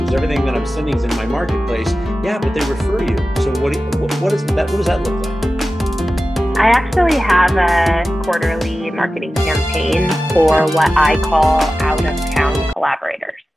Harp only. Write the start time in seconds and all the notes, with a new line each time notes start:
Already playing: A3 C4 D4 F4
0.00 F3
0.18 F5
0.36 C#3
0.55 E3
1.12 A2
1.30 C#4
1.49 A2
1.68 E4
1.87 G3
2.06 A3
2.24 G3
2.42 A#2
2.61 G3
2.80 D4
2.99 G3
3.17 G4
3.36 D3
3.55 F3
3.74 D3
4.11 D3
4.30 D4
4.48 D3
4.67 F4
4.86 F3
5.05 A3
5.24 F3
5.43 C4
5.61 F3
5.80 F4
5.99 F3
6.18 F5
6.36 C#3
6.55 E3
7.12 A2
7.30 C#4
7.49 A2
7.68 E4
7.87 G3
8.06 A3
8.24 G3
8.42 A#2
9.36 D3
9.55 F3
9.74 D3
10.11 D3
10.30 D4
10.48 D3
10.67 F4
10.87 F3
11.05 A3
11.24 F3
11.43 C4
11.61 F3
11.80 F4
11.99 F3
12.18 F5
12.36 C#3
12.55 E3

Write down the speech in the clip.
Because everything that I'm sending is in my marketplace. Yeah, but they refer you. So what what, what is that? What does that look like? I actually have a quarterly marketing campaign for what I call out of town collaborators.